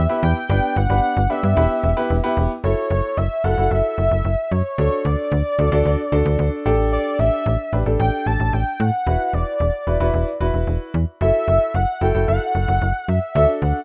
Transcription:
0.00 0.19 E5 loud
0.09 0.36 B3 medium
0.09 0.36 E4 medium
0.09 0.36 G4 medium
0.09 0.36 B4 medium
0.23 0.34 E2 loud
0.23 0.78 G5 loud
0.50 0.60 G1 loud
0.50 0.77 B3 medium
0.50 0.77 D4 medium
0.50 0.77 G4 medium
0.50 0.77 B4 medium
0.76 0.87 G1 loud
0.76 1.31 F#5 loud
0.90 1.01 G1 loud
0.90 1.17 B3 medium
0.90 1.17 D4 medium
0.90 1.17 G4 medium
0.90 1.17 B4 medium
1.17 1.27 G1 loud
1.30 1.55 B3 medium
1.30 1.57 D4 medium
1.30 1.55 G4 medium
1.30 1.55 B4 medium
1.30 2.37 E5 loud
1.43 1.54 G2 medium
1.57 1.68 E1 loud
1.57 1.89 B3 medium
1.57 1.89 E4 medium
1.57 1.89 G4 medium
1.57 1.89 B4 medium
1.84 1.94 E1 loud
1.97 2.15 B3 medium
1.97 2.15 E4 medium
1.97 2.15 G4 medium
1.97 2.15 B4 loud
2.10 2.21 E1 loud
2.24 2.51 B3 medium
2.24 2.51 E4 medium
2.24 2.51 G4 medium
2.24 2.51 B4 loud
2.37 2.48 E1 loud
2.64 2.75 F#1 loud
2.64 3.18 E4 medium
2.64 3.18 F#4 medium
2.64 3.18 A4 medium
2.64 3.19 C#5 loud
2.91 3.01 F#1 loud
3.17 3.28 F#1 loud
3.17 3.46 E5 loud
3.44 3.55 F#1 loud
3.44 3.53 E4 medium
3.44 3.53 F#4 medium
3.44 3.53 A4 medium
3.44 3.72 F#5 loud
3.58 3.68 F#1 medium
3.58 4.30 E4 medium
3.58 4.30 F#4 medium
3.58 4.30 A4 medium
3.71 3.82 F#1 loud
3.71 4.53 E5 loud
3.98 4.09 F#1 loud
4.11 4.22 F#1 loud
4.25 4.35 F#1 loud
4.51 4.62 F#2 medium
4.51 4.77 C#5 medium
4.78 4.89 D2 loud
4.78 5.32 D4 medium
4.78 5.32 F#4 medium
4.78 5.32 A4 medium
4.78 5.06 C#5 loud
5.05 5.16 D2 loud
5.05 6.66 D5 loud
5.32 5.43 D2 loud
5.59 5.69 D2 loud
5.59 5.68 D4 medium
5.59 5.68 F#4 medium
5.59 5.68 A4 medium
5.72 5.83 D2 loud
5.72 5.99 D4 medium
5.72 5.99 F#4 medium
5.72 5.99 A4 loud
5.85 5.96 D2 loud
6.12 6.23 D2 medium
6.12 6.64 D4 medium
6.12 6.66 F#4 medium
6.12 6.64 A4 loud
6.26 6.36 D2 loud
6.39 6.50 D2 loud
6.66 6.98 A1 medium
6.66 7.51 D4 medium
6.66 7.51 G4 medium
6.66 7.51 A4 loud
6.92 7.21 D5 loud
7.19 7.30 A1 loud
7.19 7.73 E5 loud
7.46 7.57 A1 loud
7.73 7.84 A1 loud
7.73 7.82 D4 medium
7.73 7.82 G4 medium
7.73 7.82 B4 medium
7.86 7.97 A1 medium
7.86 8.58 D4 medium
7.86 8.58 G4 medium
7.86 8.58 A4 medium
7.99 8.10 A1 loud
7.99 8.28 G5 loud
8.26 8.37 A1 medium
8.26 8.55 A5 loud
8.40 8.51 A1 loud
8.53 8.64 A1 medium
8.53 8.82 G5 loud
8.80 8.91 A2 loud
8.80 9.35 F#5 loud
9.07 9.17 E1 loud
9.07 9.61 E4 medium
9.07 9.61 F#4 medium
9.07 9.61 B4 medium
9.33 9.44 E1 medium
9.33 10.41 D5 medium
9.60 9.71 E1 loud
9.87 9.98 E1 medium
9.87 9.96 E4 medium
9.87 9.96 F#4 medium
9.87 9.96 B4 medium
10.00 10.11 E1 loud
10.00 10.27 E4 medium
10.00 10.27 F#4 medium
10.00 10.27 B4 medium
10.14 10.25 E1 loud
10.41 10.51 E1 medium
10.41 10.95 E4 medium
10.41 10.95 F#4 medium
10.41 10.95 B4 loud
10.54 10.65 E1 medium
10.67 10.78 E1 loud
10.94 11.05 E2 loud
11.21 11.32 F#1 loud
11.21 11.75 E4 medium
11.21 11.75 F#4 medium
11.21 11.75 A4 medium
11.21 11.76 E5 loud
11.48 11.59 F#1 loud
11.74 11.85 F#1 loud
11.74 12.03 F#5 loud
12.01 12.12 F#1 loud
12.01 12.10 E4 medium
12.01 12.10 F#4 medium
12.01 12.10 A4 medium
12.01 12.27 G5 loud
12.15 12.26 F#1 medium
12.15 12.87 E4 medium
12.15 12.87 F#4 medium
12.15 12.87 A4 medium
12.28 12.39 F#1 loud
12.28 13.10 F#5 loud
12.55 12.66 F#1 medium
12.68 12.79 F#1 loud
12.82 12.92 F#1 loud
13.08 13.19 F#2 medium
13.08 13.35 E5 medium
13.35 13.46 D2 loud
13.35 13.85 D4 medium
13.35 13.85 F#4 medium
13.35 13.85 A4 medium
13.35 13.47 E5 loud
13.62 13.73 D2 loud
13.62 13.85 F#5 loud

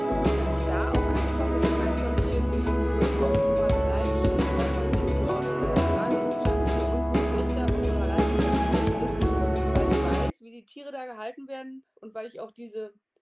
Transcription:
0.00 0.91 C#3 medium
0.00 0.92 G#3 medium
0.00 0.92 E4 medium
0.00 1.44 F#4 medium
0.00 0.26 G#4 medium
0.09 0.23 G#1 medium
0.09 0.25 B3 medium
0.09 0.25 C#4 medium
0.09 0.26 F#4 medium
0.09 0.26 G#4 loud
0.09 0.24 B4 medium
0.24 0.91 C#2 loud
0.24 3.29 G#4 loud
0.24 snare loud
0.24 closed hi-hat medium
0.44 0.57 B4 medium
0.58 0.78 B4 loud
0.58 closed hi-hat medium
0.80 closed hi-hat soft
0.93 2.29 C#2 loud
0.93 1.14 B3 medium
0.93 3.67 B3 medium
0.93 1.11 C#4 medium
0.93 1.14 D#4 medium
0.93 2.31 D#4 medium
0.93 1.14 E4 medium
0.93 2.31 E4 medium
0.93 1.15 G#4 medium
0.93 1.62 B4 medium
0.93 kick loud
0.93 closed hi-hat loud
1.13 1.27 G#4 medium
1.13 snare soft
1.28 closed hi-hat medium
1.48 1.61 G#4 medium
1.62 1.81 B4 loud
1.62 2.66 B4 medium
1.62 snare loud
1.62 closed hi-hat medium
1.97 2.15 C#4 medium
1.97 closed hi-hat medium
2.17 2.31 G#4 medium
2.17 kick medium
2.32 2.63 C#2 loud
2.32 3.68 E3 medium
2.32 5.05 A3 medium
2.32 3.69 G#4 medium
2.32 closed hi-hat medium
2.52 2.65 G#4 medium
2.52 closed hi-hat soft
2.65 3.32 C#2 loud
2.65 3.15 A3 medium
2.65 3.16 B3 medium
2.65 3.16 E4 medium
2.65 3.17 G#4 medium
2.65 2.85 B4 loud
2.65 4.40 B4 medium
2.65 closed hi-hat medium
3.00 3.18 C#4 medium
3.00 snare loud
3.00 closed hi-hat medium
3.19 3.67 A3 medium
3.19 3.68 B3 medium
3.19 3.68 E4 medium
3.19 3.34 G#4 medium
3.19 3.68 G#4 medium
3.19 5.77 C#5 medium
3.19 closed hi-hat soft
3.35 3.66 G#1 medium
3.35 kick medium
3.35 closed hi-hat medium
3.55 3.68 G#4 medium
3.55 closed hi-hat soft
3.69 5.05 C#2 loud
3.69 6.43 C#3 medium
3.69 3.89 C#4 loud
3.69 5.06 F#4 medium
3.69 6.52 A4 medium
3.69 kick loud
3.69 closed hi-hat medium
4.04 4.22 E4 medium
4.04 closed hi-hat medium
4.23 4.88 B3 medium
4.23 4.88 C#4 medium
4.23 4.88 E4 medium
4.23 4.89 F#4 medium
4.23 4.38 C#5 medium
4.23 kick medium
4.38 7.14 B4 medium
4.38 snare loud
4.38 closed hi-hat medium
4.58 4.71 C#5 medium
4.58 snare soft
4.73 4.92 C#4 medium
4.73 closed hi-hat medium
4.91 5.56 B3 medium
4.91 5.57 C#4 medium
4.91 5.57 F#4 medium
4.91 5.58 G#4 medium
4.91 kick medium
5.07 5.25 C#2 medium
5.07 6.44 E3 medium
5.07 6.44 G#3 medium
5.07 5.26 C#4 medium
5.07 closed hi-hat medium
5.27 8.54 F#4 loud
5.27 5.41 B4 medium
5.27 closed hi-hat soft
5.42 closed hi-hat medium
5.60 5.75 G#1 medium
5.60 6.07 B3 medium
5.60 6.07 C#4 medium
5.60 6.08 F#4 medium
5.60 6.08 G#4 medium
5.60 5.75 B4 medium
5.76 5.94 E2 medium
5.76 9.25 E4 medium
5.76 5.95 B4 loud
5.76 snare loud
5.76 closed hi-hat medium
6.09 7.81 B3 medium
6.09 6.29 C#4 medium
6.09 7.81 D#4 medium
6.09 7.82 E4 medium
6.09 closed hi-hat medium
6.13 7.83 B4 loud
6.30 6.44 B4 medium
6.30 closed hi-hat soft
6.44 7.81 C#2 medium
6.44 9.18 B3 medium
6.44 7.14 G#4 medium
6.44 kick loud
6.44 closed hi-hat medium
6.65 6.78 G#4 medium
6.65 snare soft
6.79 6.99 B4 loud
6.79 closed hi-hat medium
7.14 7.32 C#4 medium
7.14 8.18 G#4 medium
7.14 snare loud
7.14 closed hi-hat medium
7.34 7.48 G#4 medium
7.49 closed hi-hat medium
7.68 7.82 G#4 medium
7.68 kick loud
7.82 8.14 C#2 loud
7.82 9.19 E3 medium
7.82 10.31 A3 medium
7.82 8.02 B4 loud
7.82 9.19 G#5 medium
7.82 closed hi-hat medium
8.03 closed hi-hat soft
8.16 8.84 C#2 medium
8.16 8.67 A3 medium
8.16 8.67 B3 medium
8.16 8.36 C#4 medium
8.16 8.68 E4 medium
8.16 8.79 G#4 medium
8.16 8.68 G#4 medium
8.16 snare loud
8.16 closed hi-hat medium
8.37 8.51 G#4 medium
8.37 snare loud
8.37 closed hi-hat medium
8.52 snare loud
8.52 closed hi-hat medium
8.71 9.19 A3 medium
8.71 9.19 B3 medium
8.71 9.20 E4 medium
8.71 8.85 G#4 medium
8.71 9.98 A4 medium
8.71 9.20 A4 medium
8.71 snare loud
8.71 closed hi-hat medium
8.85 9.18 G#1 medium
8.85 9.05 B4 loud
8.85 kick loud
8.85 closed hi-hat medium
9.07 closed hi-hat soft
9.20 10.31 C#2 loud
9.20 10.31 C#3 medium
9.20 9.39 E4 medium
9.20 10.31 F#4 medium
9.20 kick loud
9.20 closed hi-hat loud
9.41 9.55 C#5 medium
9.55 closed hi-hat medium
9.75 10.31 B3 medium
9.75 10.31 C#4 medium
9.75 10.31 E4 medium
9.75 10.31 F#4 medium
9.75 9.88 C#5 medium
9.75 kick loud
9.89 10.09 C#4 loud
9.89 10.31 G#4 medium
9.89 snare loud
9.89 closed hi-hat medium
10.11 snare medium
10.25 10.31 E4 medium
10.25 closed hi-hat medium

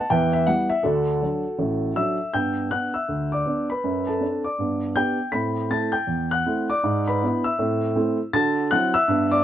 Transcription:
0.10 0.42 E2 medium
0.10 0.42 E3 medium
0.10 0.32 B4 medium
0.10 0.32 E5 medium
0.10 0.33 G5 medium
0.33 0.47 E5 medium
0.47 0.68 G3 soft
0.47 0.68 B3 soft
0.47 0.68 E4 soft
0.47 0.70 F#5 medium
0.70 0.84 E5 medium
0.83 1.16 D2 medium
0.83 1.16 D3 medium
0.83 1.21 D4 medium
0.83 2.16 F#4 medium
0.83 2.19 A4 medium
1.22 1.42 F#3 soft
1.22 1.43 D4 soft
1.59 1.91 A1 soft
1.59 1.91 A2 medium
1.96 2.17 F#3 soft
1.96 2.17 D4 soft
1.96 2.31 E5 medium
1.96 2.34 E6 medium
2.34 2.66 G2 medium
2.34 2.56 B3 soft
2.34 2.69 G5 medium
2.34 2.71 G6 medium
2.71 2.92 B3 soft
2.71 2.92 D4 soft
2.71 2.93 F#5 medium
2.71 2.94 F#6 medium
2.94 3.30 E5 medium
2.94 3.32 E6 medium
3.09 3.41 D2 medium
3.32 3.68 D5 medium
3.32 3.70 D6 medium
3.45 3.66 B3 soft
3.45 3.67 D4 soft
3.70 4.06 B4 medium
3.70 4.07 B5 medium
3.84 4.16 F#2 medium
4.07 4.43 A4 soft
4.07 4.45 A5 medium
4.20 4.41 C4 soft
4.20 4.42 D4 soft
4.44 4.80 D5 soft
4.44 4.82 D6 medium
4.59 4.91 G2 medium
4.59 4.81 B3 soft
4.96 5.16 B3 soft
4.96 5.16 D4 soft
4.96 5.17 G4 soft
4.96 5.32 G5 medium
4.96 5.34 G6 medium
5.32 5.65 A2 medium
5.32 5.55 C4 soft
5.32 5.68 B5 medium
5.32 5.71 B6 medium
5.70 5.91 A3 soft
5.70 5.91 C4 soft
5.70 5.92 E4 soft
5.70 5.93 A5 medium
5.70 5.94 A6 medium
5.92 6.29 G5 medium
5.92 6.31 G6 medium
6.07 6.40 E2 medium
6.31 6.68 F#5 medium
6.31 6.69 F#6 loud
6.46 6.67 A3 soft
6.46 6.67 C4 soft
6.46 6.67 E4 soft
6.70 7.05 D5 medium
6.70 7.07 D6 medium
6.84 7.16 G#2 medium
7.08 7.43 B4 medium
7.08 7.45 B5 medium
7.22 7.43 B3 medium
7.22 7.43 D4 soft
7.22 7.43 E4 soft
7.44 7.80 E5 medium
7.44 7.82 E6 medium
7.59 7.91 A2 medium
7.59 7.81 C4 soft
7.96 8.17 A3 medium
7.96 8.17 C4 medium
7.96 8.17 E4 medium
8.33 8.66 D3 medium
8.33 8.56 F#4 soft
8.33 8.69 A5 medium
8.33 8.72 A6 loud
8.71 8.92 F#3 soft
8.71 8.93 C4 medium
8.71 8.93 E4 medium
8.71 8.94 F#5 medium
8.71 8.95 F#6 loud
8.94 9.30 E5 medium
8.94 9.32 E6 loud
9.08 9.41 G2 medium
9.08 9.31 B3 medium
9.31 9.43 D5 medium
9.31 9.43 D6 loud

